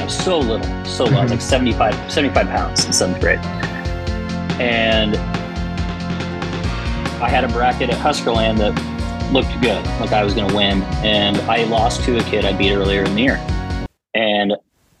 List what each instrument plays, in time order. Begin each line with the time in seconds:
Already playing: clean electric guitar F#2 F#3, transistor combo organ F#4 A#4 C#5
0.00 steel-string acoustic guitar F#2 C#3 F#3 A#3 C#4 F#4, clean electric guitar A#3
0.09 fingered electric bass A#1
0.19 clean electric guitar C#4, snare, closed hi-hat
0.30 steel-string acoustic guitar F#3 A#3 C#4 F#4
0.41 fingered electric bass F#1, clean electric guitar F#3, kick, closed hi-hat
0.63 fingered electric bass F#2, steel-string acoustic guitar F#3 A#3 C#4 F#4, clean electric guitar A#3, kick, closed hi-hat
0.84 fingered electric bass F#1, steel-string acoustic guitar F#3 A#3 C#4 F#4, clean electric guitar F#3, closed hi-hat
1.06 clean electric guitar A#3, snare, closed hi-hat
1.16 steel-string acoustic guitar F#2 C#3 F#3 A#3 C#4 F#4
1.27 fingered electric bass F1, clean electric guitar C#4, open hi-hat
1.48 fingered electric bass F#1, clean electric guitar F#2, steel-string acoustic guitar F#3 A#3 C#4 F#4, kick, closed hi-hat
1.68 steel-string acoustic guitar F#2 C#3 F#3 A#3 C#4 F#4, clean electric guitar A#3, kick, closed hi-hat
1.81 fingered electric bass A#1
1.92 clean electric guitar B3, snare, closed hi-hat
2.02 steel-string acoustic guitar F#3 A#3 C#4 F#4, clean electric guitar C#4
2.13 fingered electric bass F#1, clean electric guitar F#3, closed hi-hat
2.33 fingered electric bass F#2, steel-string acoustic guitar F#3 A#3 C#4 F#4, clean electric guitar A#3, kick, closed hi-hat
2.55 fingered electric bass F#1, steel-string acoustic guitar F#3 A#3 C#4 F#4, clean electric guitar F#3, kick, closed hi-hat
2.79 clean electric guitar A#3, snare, closed hi-hat
2.88 steel-string acoustic guitar F#2 C#3 F#3 A#3 C#4 F#4
3.00 fingered electric bass F#1, clean electric guitar C#4, open hi-hat
3.21 fingered electric bass F1, clean electric guitar F2, steel-string acoustic guitar F3 A3 C4 F4, transistor combo organ F4 A4 C5, kick, closed hi-hat
3.43 steel-string acoustic guitar F2 C3 F3 A3 C4 F4, clean electric guitar G3, closed hi-hat
3.53 fingered electric bass A1, clean electric guitar A3
3.63 clean electric guitar C4, snare, closed hi-hat
3.74 steel-string acoustic guitar F3 A3 C4 F4
3.85 fingered electric bass F1, clean electric guitar F3, kick, closed hi-hat
4.06 fingered electric bass F2, steel-string acoustic guitar F3 A3 C4 F4, clean electric guitar A3, kick, closed hi-hat
4.28 fingered electric bass F1, steel-string acoustic guitar F3 A3 C4 F4, clean electric guitar F3, closed hi-hat
4.50 clean electric guitar G3, snare, closed hi-hat
4.61 steel-string acoustic guitar F2 C3 F3 A3 C4 F4, clean electric guitar A3
4.71 fingered electric bass G1, clean electric guitar C4, open hi-hat
4.92 fingered electric bass F1, clean electric guitar F2, steel-string acoustic guitar F3 A3 C4 F4, kick, closed hi-hat
5.14 steel-string acoustic guitar F2 C3 F3 A3 C4 F4, clean electric guitar A3, kick, closed hi-hat
5.25 fingered electric bass A1
5.34 clean electric guitar C4, snare, closed hi-hat
5.47 steel-string acoustic guitar F3 A3 C4 F4
5.56 fingered electric bass F1, clean electric guitar F3, kick, snare, closed hi-hat
5.77 fingered electric bass F2, steel-string acoustic guitar F3 A3 C4 F4, clean electric guitar A3, kick, snare, closed hi-hat
5.89 snare
5.99 fingered electric bass F1, steel-string acoustic guitar F3 A3 C4 F4, clean electric guitar F3, closed hi-hat
6.10 snare
6.20 clean electric guitar A3, snare, closed hi-hat
6.31 steel-string acoustic guitar F2 C3 F3 A3 C4 F4
6.42 fingered electric bass G1, clean electric guitar C4, snare, open hi-hat
6.53 snare
6.63 fingered electric bass A#1, clean electric guitar A#2, steel-string acoustic guitar F3 A#3 C#4 F4, transistor combo organ F4 A#4 C#5, kick, open hi-hat, crash, tambourine
6.85 clean electric guitar A#3, kick, open hi-hat, tambourine
6.95 fingered electric bass D#2, steel-string acoustic guitar A#3 C#4 F4
7.06 clean electric guitar F3, snare, open hi-hat, tambourine
7.28 fingered electric bass F2, steel-string acoustic guitar A#2 F3 A#3 C#4 F4, clean electric guitar A#3, kick, open hi-hat, tambourine
7.49 fingered electric bass A#1, clean electric guitar F3, kick, open hi-hat
7.61 steel-string acoustic guitar A#3 C#4 F4
7.71 fingered electric bass C#2, clean electric guitar C#4, open hi-hat, tambourine
7.82 steel-string acoustic guitar A#3 C#4 F4
7.92 clean electric guitar A#3, snare, open hi-hat, tambourine
8.14 steel-string acoustic guitar A#2 F3 A#3 C#4 F4, clean electric guitar F3, open hi-hat, tambourine
8.35 fingered electric bass A#1, clean electric guitar A#2, steel-string acoustic guitar F3 A#3 C#4 F4, kick, open hi-hat, tambourine
8.57 clean electric guitar A#3, kick, open hi-hat
8.67 fingered electric bass D#2, steel-string acoustic guitar A#3 C#4 F4
8.77 clean electric guitar F3, snare, open hi-hat, tambourine
8.99 fingered electric bass F2, steel-string acoustic guitar A#2 F3 A#3 C#4 F4, clean electric guitar A#3, kick, open hi-hat, tambourine
9.20 fingered electric bass A#1, clean electric guitar F3, kick, open hi-hat
9.33 steel-string acoustic guitar A#3 C#4 F4
9.42 fingered electric bass C#2, clean electric guitar C#4, kick, open hi-hat, tambourine
9.54 steel-string acoustic guitar A#3 C#4 F4
9.63 clean electric guitar A#3, transistor combo organ A#5, snare, open hi-hat, tambourine
9.85 fingered electric bass B1, clean electric guitar B2, steel-string acoustic guitar B2 D#3 B3 C#4 F#4, transistor combo organ D#4 B4 C#5 D#5, kick, open hi-hat, tambourine
10.06 clean electric guitar B2, steel-string acoustic guitar D#3 B3 C#4 F#4, open hi-hat, tambourine
10.28 clean electric guitar C#4, kick, open hi-hat, tambourine
10.38 fingered electric bass F#1, steel-string acoustic guitar B3 C#4 F#4
10.49 clean electric guitar F#3, snare, open hi-hat, tambourine
10.71 fingered electric bass B1, steel-string acoustic guitar B2 D#3 B3 C#4 F#4, clean electric guitar B3, kick, open hi-hat, tambourine
10.81 clean electric guitar C#4
10.92 fingered electric bass C#2, clean electric guitar D#3, kick, open hi-hat, tambourine
11.04 steel-string acoustic guitar B3 C#4 F#4
11.13 fingered electric bass F#1, clean electric guitar D#4, open hi-hat, tambourine
11.24 steel-string acoustic guitar B3 C#4 F#4
11.34 clean electric guitar C#4, snare, open hi-hat, tambourine
11.56 steel-string acoustic guitar B2 D#3 B3 C#4 F#4, clean electric guitar F#3, open hi-hat, tambourine
11.77 fingered electric bass B1, clean electric guitar B2, steel-string acoustic guitar D#3 B3 C#4 F#4, kick, open hi-hat, tambourine
11.99 clean electric guitar C#4, kick, open hi-hat, tambourine
12.09 fingered electric bass F2, steel-string acoustic guitar B3 C#4 F#4
12.20 clean electric guitar F#3, snare, open hi-hat, tambourine
12.41 fingered electric bass F#2, steel-string acoustic guitar B2 D#3 B3 C#4 F#4, clean electric guitar C#4, kick, snare, open hi-hat, tambourine
12.63 fingered electric bass B1, clean electric guitar D#3, kick, open hi-hat, tambourine
12.75 steel-string acoustic guitar B3 C#4 F#4
12.84 fingered electric bass D#2, clean electric guitar D#4, kick, open hi-hat, tambourine
12.96 steel-string acoustic guitar B3 C#4 F#4
13.06 clean electric guitar C#4, snare, open hi-hat, tambourine
13.27 steel-string acoustic guitar B2 D#3 B3 C#4 F#4, clean electric guitar F#3, kick, open hi-hat, tambourine
13.48 fingered electric bass F#1, clean electric guitar F#2, steel-string acoustic guitar F#3 A#3 C#4, transistor combo organ F#4 A#4 C#5, kick, open hi-hat, tambourine
13.52 steel-string acoustic guitar F#4
13.70 clean electric guitar A#3, kick, open hi-hat, tambourine
13.81 fingered electric bass B1, steel-string acoustic guitar A#3 C#4 F#4